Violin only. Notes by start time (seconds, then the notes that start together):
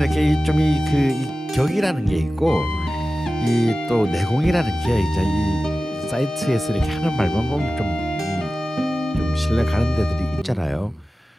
0.10 G5
2.48 C6
2.87 A#5
3.27 G5
3.68 F5
4.07 G5
4.47 G5
4.85 A#5
5.65 D#5
6.83 G5
7.60 F5
8.41 D#5
9.19 D#5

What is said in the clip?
이렇게 좀이그이 격이라는 게 있고 이또 내공이라는 게 이제 이 사이트에서 이렇게 하는 말만 보면 좀 이좀 신뢰 가는 데들이 있잖아요.